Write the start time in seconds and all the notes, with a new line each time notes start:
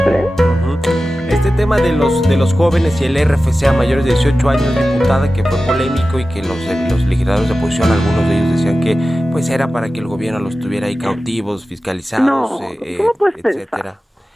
Already playing: F#1 F#2 C#5
0.38 E2 B4
0.85 E3 G#3 B3 E4 B4
1.31 B1 B2 G#4
1.78 E2 B4
2.02 A#4
2.23 F#2
2.71 E2 F#3 A#3 C#4 F#4
3.17 D#2 G#2
3.64 C#2 A#2 C#5
4.09 B1 B2 B4
4.54 D#3 A3 D#5
4.59 B3 F#4
4.76 C#5
4.81 B3 F#4
5.00 F#1 F#2 B4
5.45 D#5
5.50 D#3 A3 B3 F#4
5.69 E5
5.74 B3 F#4
5.96 E2
6.43 E3 G#3 B3 E4
6.67 B3 E4
6.89 B1 B2
7.36 E3 G#3 B3 E4
7.82 E2 B2 E3 G#3 B3 E4 E5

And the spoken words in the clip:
crees? Este tema de los de los jóvenes y el RFC a mayores de 18 años, diputada, que fue polémico y que los los legisladores de oposición, algunos de ellos decían que pues era para que el gobierno los tuviera ahí cautivos, fiscalizados, eh, etcétera.